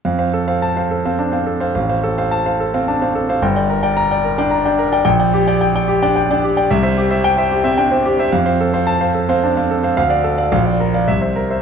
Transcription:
0.05 1.71 F2 medium
0.05 0.17 F5 soft
0.18 0.31 C5 soft
0.18 0.32 F5 medium
0.34 0.56 A4 soft
0.48 0.60 C5 soft
0.48 0.60 F5 medium
0.62 0.84 A5 medium
0.76 0.89 C5 soft
0.76 0.89 F5 soft
0.91 1.13 A4 soft
1.05 1.27 C4 soft
1.05 1.17 C5 medium
1.05 1.18 F5 soft
1.19 1.32 D4 soft
1.19 1.41 A5 medium
1.32 1.55 C4 soft
1.32 1.45 C5 soft
1.32 1.45 F5 soft
1.46 1.69 A4 soft
1.60 1.73 C5 soft
1.60 1.74 F5 medium
1.75 3.37 A1 medium
1.75 1.88 F5 soft
1.89 2.02 C5 soft
1.89 2.02 F5 medium
2.03 2.25 A4 medium
2.18 2.30 C5 soft
2.18 2.30 F5 medium
2.31 2.54 A5 medium
2.46 2.58 C5 soft
2.46 2.58 F5 medium
2.60 2.82 A4 soft
2.74 2.96 C4 medium
2.74 2.86 C5 soft
2.74 2.86 F5 medium
2.88 3.01 D4 soft
2.88 3.09 A5 medium
3.01 3.23 C4 soft
3.01 3.13 C5 soft
3.01 3.14 F5 medium
3.15 3.36 A4 medium
3.29 3.41 C5 medium
3.29 3.41 F5 medium
3.42 5.02 G1 medium
3.42 3.55 G5 medium
3.56 3.68 D5 medium
3.56 3.68 G5 medium
3.70 3.91 A#4 medium
3.83 3.95 D5 medium
3.83 3.95 G5 medium
3.97 4.19 A#5 medium
4.11 4.23 D5 medium
4.11 4.23 G5 medium
4.24 4.46 A#4 medium
4.38 4.59 D4 medium
4.38 4.50 D5 medium
4.38 4.50 G5 medium
4.51 4.73 A#5 medium
4.65 4.87 D4 medium
4.65 4.77 D5 medium
4.65 4.77 G5 medium
4.79 5.00 A#4 medium
4.92 5.04 D5 medium
4.92 5.03 G5 medium
5.05 6.66 A#1 medium
5.05 5.18 G5 medium
5.20 5.32 D5 medium
5.20 5.32 G5 medium
5.34 5.55 G4 medium
5.47 5.59 D5 medium
5.47 5.59 G5 medium
5.61 5.74 G5 medium
5.75 5.87 D5 medium
5.75 5.87 G5 medium
5.88 6.10 G4 medium
6.02 6.24 D4 medium
6.02 6.14 D5 medium
6.02 6.14 G5 medium
6.16 6.29 G5 medium
6.30 6.51 D4 medium
6.30 6.42 D5 medium
6.30 6.42 G5 medium
6.44 6.65 G4 medium
6.57 6.69 D5 medium
6.57 6.69 G5 medium
6.71 8.29 C2 medium
6.71 6.82 E5 medium
6.83 6.95 C5 medium
6.83 6.95 E5 medium
6.97 7.19 G4 medium
7.10 7.23 C5 medium
7.10 7.23 E5 medium
7.24 7.46 G5 medium
7.38 7.50 C5 medium
7.38 7.50 E5 medium
7.51 7.73 G4 medium
7.64 7.86 C4 medium
7.64 7.76 C5 medium
7.64 7.76 E5 medium
7.78 7.92 D4 medium
7.78 8.00 G5 medium
7.91 8.13 C4 medium
7.91 8.04 C5 medium
7.91 8.04 E5 medium
8.05 8.27 G4 medium
8.19 8.31 C5 medium
8.19 8.31 E5 medium
8.32 9.93 F2 medium
8.32 8.44 F5 medium
8.46 8.58 C5 medium
8.46 8.58 F5 medium
8.61 8.82 A4 medium
8.74 8.86 C5 medium
8.74 8.86 F5 medium
8.87 9.09 A5 medium
9.01 9.13 C5 medium
9.01 9.13 F5 medium
9.14 9.37 A4 soft
9.29 9.51 C4 medium
9.29 9.41 C5 medium
9.29 9.41 F5 medium
9.43 9.57 D4 soft
9.43 9.65 A5 medium
9.57 9.78 C4 soft
9.57 9.69 C5 soft
9.57 9.69 F5 medium
9.71 9.92 A4 medium
9.83 9.96 C5 medium
9.83 9.96 F5 medium
9.97 10.51 D2 medium
9.97 10.09 F5 medium
10.10 10.23 D5 medium
10.10 10.23 F5 medium
10.24 10.46 A4 medium
10.38 10.50 D5 medium
10.38 10.50 F5 medium
10.52 11.06 A#1 medium
10.52 10.64 F5 medium
10.66 10.78 D5 soft
10.66 10.78 F5 soft
10.80 11.02 A#4 medium
10.94 11.07 D5 soft
10.94 11.07 F5 medium
11.08 11.62 C2 medium
11.08 11.20 E5 medium
11.21 11.35 C5 soft
11.21 11.35 E5 soft
11.36 11.60 A#4 medium
11.50 11.62 C5 soft
11.50 11.62 E5 soft

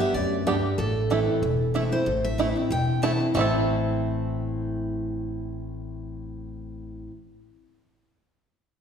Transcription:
0.00 0.12 G2 medium
0.00 0.15 B3 soft
0.00 0.14 G4 medium
0.00 0.14 E5 medium
0.14 0.61 D2 loud
0.14 0.45 F#2 medium
0.14 0.46 D5 loud
0.47 0.77 G2 medium
0.47 0.55 B3 medium
0.47 0.55 D4 medium
0.47 0.80 G4 medium
0.47 0.55 G4 medium
0.78 1.24 A1 medium
0.78 1.40 A2 medium
0.78 1.70 A4 medium
1.10 1.41 E3 medium
1.10 1.41 A3 medium
1.10 1.19 A3 medium
1.10 1.41 C4 loud
1.10 1.19 E4 medium
1.10 1.42 E4 medium
1.42 1.88 E1 medium
1.42 2.04 E2 medium
1.74 1.91 E3 medium
1.74 1.91 A3 medium
1.74 1.83 A3 medium
1.74 1.92 C4 medium
1.74 1.91 E4 medium
1.74 1.83 E4 medium
1.92 2.07 C4 soft
1.92 2.06 E4 medium
1.92 2.25 C5 medium
2.06 2.52 A1 medium
2.06 2.68 A2 medium
2.24 2.54 E5 medium
2.38 2.55 E3 medium
2.38 2.56 A3 medium
2.38 2.47 A3 medium
2.38 2.56 C4 medium
2.38 2.54 E4 loud
2.38 2.47 E4 medium
2.56 2.71 C4 medium
2.56 2.70 E4 medium
2.70 3.17 E1 medium
2.70 3.32 E2 medium
2.70 3.02 G5 loud
3.02 3.19 E3 medium
3.02 3.20 A3 medium
3.02 3.11 A3 medium
3.02 3.20 C4 medium
3.02 3.19 E4 medium
3.02 3.11 E4 medium
3.02 3.26 A5 loud
3.20 3.35 C4 soft
3.20 3.34 E4 medium
3.34 7.07 A1 loud
3.34 7.10 A2 medium
3.34 7.11 E3 medium
3.34 7.07 A3 medium
3.34 7.11 A3 medium
3.34 7.12 C4 loud
3.34 7.09 C4 medium
3.34 7.12 E4 medium
3.34 7.07 A5 medium
3.39 7.11 E4 medium
3.39 7.13 A4 medium

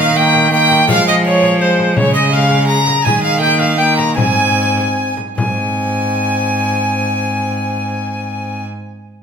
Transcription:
0.00 0.86 D#3 loud
0.00 0.15 A#3 medium
0.00 0.18 F5 loud
0.16 0.51 A#3 medium
0.16 0.53 G5 medium
0.16 0.52 G5 loud
0.35 frame drum soft
0.51 0.90 A#3 medium
0.51 0.88 G5 loud
0.71 frame drum medium
0.88 1.98 F3 medium
0.88 1.60 G#3 medium
0.88 1.06 F5 loud
0.88 1.07 F5 loud
0.88 frame drum medium
1.07 1.25 D#5 loud
1.07 1.15 D#5 medium
1.25 1.63 C#5 loud
1.25 1.60 C#5 loud
1.43 frame drum medium
1.60 1.96 G#3 medium
1.60 1.96 C5 medium
1.60 1.98 C5 loud
1.79 frame drum medium
1.97 3.06 C#3 medium
1.97 2.32 G#3 medium
1.97 2.14 C#5 loud
1.97 2.13 C#5 loud
1.97 frame drum medium
2.14 2.35 D#5 loud
2.14 2.31 D#5 loud
2.31 2.79 G#3 medium
2.31 2.67 F5 loud
2.31 2.67 F5 medium
2.51 frame drum medium
2.68 3.04 A#5 loud
2.68 3.07 A#5 loud
2.88 frame drum medium
3.05 4.19 D#3 medium
3.05 3.42 G#3 medium
3.05 3.23 G#5 medium
3.05 3.23 G#5 loud
3.05 frame drum medium
3.23 3.41 F5 loud
3.23 3.40 F5 loud
3.41 3.77 A#3 medium
3.41 3.59 G5 loud
3.41 3.61 G5 loud
3.59 3.77 F5 loud
3.59 3.80 F5 medium
3.59 frame drum soft
3.77 4.19 A#3 medium
3.77 3.96 G5 loud
3.77 3.99 G5 medium
3.97 4.14 A#5 loud
3.97 4.16 A#5 medium
3.97 frame drum medium
4.15 5.18 G#2 medium
4.15 5.18 C4 medium
4.15 5.14 G#5 loud
4.15 5.15 G#5 loud
4.15 frame drum medium
4.77 frame drum soft
5.17 frame drum medium
5.37 8.65 G#2 medium
5.37 8.64 C4 medium
5.37 8.65 G#5 medium
5.37 frame drum medium

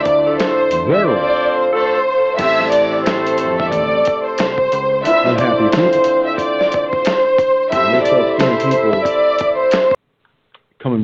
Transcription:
0.00 2.44 D3 medium
0.00 2.37 A3 medium
0.00 2.35 E4 medium
0.00 2.36 F4 medium
0.00 2.40 C5 medium
0.00 0.35 D5 medium
0.05 0.36 D2 medium
0.05 kick medium
0.05 closed hi-hat medium
0.26 0.70 A3 medium
0.26 0.70 D4 medium
0.26 0.70 F4 medium
0.26 0.70 A4 loud
0.40 0.89 C5 medium
0.40 snare loud
0.40 closed hi-hat medium
0.71 1.02 E2 medium
0.71 closed hi-hat medium
0.94 1.05 E5 medium
1.07 1.69 C4 loud
1.07 1.69 F4 loud
1.07 1.69 A4 loud
1.07 1.69 C5 loud
1.07 1.56 D5 medium
1.57 2.34 C5 medium
1.73 1.99 A3 loud
1.73 1.99 D4 medium
1.73 1.99 F4 medium
1.73 1.99 A4 loud
2.36 3.55 A1 loud
2.36 5.11 A2 medium
2.36 5.05 A3 medium
2.36 4.68 A3 medium
2.36 4.68 C4 medium
2.36 5.16 C4 medium
2.36 4.68 E4 medium
2.36 4.68 A4 loud
2.36 2.69 E5 loud
2.36 kick loud
2.36 closed hi-hat loud
2.36 crash loud
2.41 5.03 G4 medium
2.41 5.04 C5 medium
2.60 snare soft
2.71 3.02 D5 medium
2.71 closed hi-hat medium
3.05 3.56 C5 medium
3.05 finger snap medium
3.05 snare loud
3.05 closed hi-hat medium
3.26 closed hi-hat medium
3.38 closed hi-hat medium
3.59 3.71 G1 medium
3.59 3.71 E5 medium
3.59 kick loud
3.70 4.02 A1 loud
3.70 4.21 D5 medium
3.70 kick medium
3.70 closed hi-hat medium
4.05 kick medium
4.05 closed hi-hat medium
4.27 5.02 C5 medium
4.38 4.69 C2 loud
4.38 finger snap medium
4.38 snare loud
4.38 closed hi-hat loud
4.58 kick loud
4.72 5.02 C#2 loud
4.72 closed hi-hat medium
5.03 7.77 D3 medium
5.03 7.71 A3 medium
5.03 7.35 C4 medium
5.03 7.69 E4 medium
5.03 7.35 F4 medium
5.03 7.35 A4 medium
5.03 7.35 C5 loud
5.03 5.35 E5 loud
5.03 closed hi-hat loud
5.08 7.70 F4 medium
5.08 5.15 B4 medium
5.16 7.74 C5 medium
5.27 snare soft
5.39 5.69 D5 medium
5.39 kick medium
5.39 closed hi-hat medium
5.73 6.23 C5 medium
5.73 finger snap medium
5.73 snare loud
5.73 closed hi-hat medium
5.93 closed hi-hat medium
6.04 closed hi-hat medium
6.27 6.38 E5 medium
6.38 6.89 D5 medium
6.38 kick medium
6.38 closed hi-hat loud
6.61 snare soft
6.72 kick medium
6.72 closed hi-hat medium
6.91 7.67 C5 medium
6.91 kick loud
7.05 finger snap medium
7.05 snare loud
7.05 closed hi-hat loud
7.38 kick medium
7.38 closed hi-hat medium
7.70 9.95 A2 medium
7.70 9.95 A3 medium
7.70 9.95 C4 medium
7.70 9.95 E4 medium
7.70 9.95 A4 medium
7.70 9.95 C5 medium
7.70 9.95 E5 loud
7.70 8.02 E5 loud
7.70 kick loud
7.70 closed hi-hat loud
7.75 9.95 G4 medium
7.75 9.95 C5 medium
7.93 snare soft
8.04 8.35 D5 medium
8.04 closed hi-hat medium
8.38 8.89 C5 medium
8.38 finger snap medium
8.38 snare loud
8.38 closed hi-hat medium
8.60 closed hi-hat medium
8.71 closed hi-hat medium
8.92 9.04 E5 medium
8.92 kick loud
9.05 9.55 D5 medium
9.05 kick medium
9.05 closed hi-hat medium
9.38 kick medium
9.38 closed hi-hat medium
9.58 9.95 C5 medium
9.71 finger snap medium
9.71 snare loud
9.71 closed hi-hat loud
9.91 kick loud

